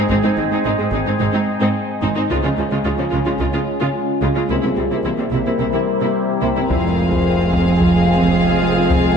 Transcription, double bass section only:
0.10 G#1
0.37 G#1
0.65 G#1
0.93 G#1
1.20 G#1
2.03 G#1
2.30 C#2
2.58 C#2
2.85 C#2
3.13 C#2
3.40 C#2
4.22 C#2
4.50 C2
4.77 C2
5.04 C2
5.32 C2
5.60 C2
6.43 C2
6.70 F1

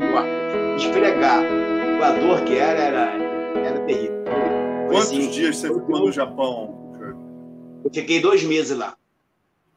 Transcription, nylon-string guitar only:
Already playing: E3 B3
0.53 G#3
0.84 G#3 B3
1.16 B3
1.49 G#3
1.82 B3
2.16 G#3 B3
2.49 G#3
3.19 B3
3.55 G#3 B3
3.92 G#3
4.26 E2
4.30 B2
4.36 G#3
4.41 B3
4.45 E4
4.50 G#4

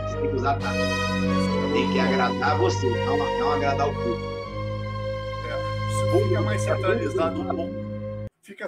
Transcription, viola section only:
Already playing: D#5
0.17 A#4
0.61 B4
1.51 A4
1.97 F#4
2.45 A#4
2.94 C5
3.44 C#5
3.96 A#4
4.48 C5

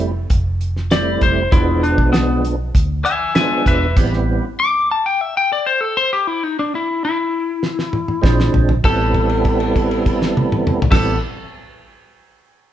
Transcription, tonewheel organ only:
Already playing: G3 A3 C4 E4
0.91 G3 A3 C4 E4
1.52 F3 G#3 B3 D4
3.35 F3 G#3 B3 D4
3.97 G3 B3 C4 E4
8.22 F3 G#3 C4 D4
8.84 G3 B3 C4 E4
10.91 G3 B3 C4 E4

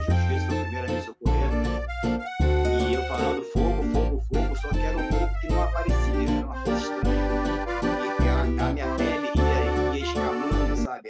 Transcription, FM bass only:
0.08 F2
1.26 A#1
2.40 D2
3.55 G1
3.94 A1
4.33 G1
4.71 F1
5.10 G1
5.49 A1
5.88 A#1
7.03 G1
8.19 C2
9.35 D2
10.51 G1

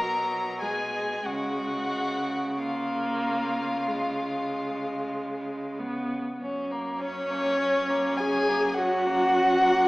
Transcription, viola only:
0.00 F#3
0.61 G#3
1.26 G#3
2.58 A#3
3.87 G#3
5.79 B3
7.00 C#4
8.19 G#4
8.77 F#4

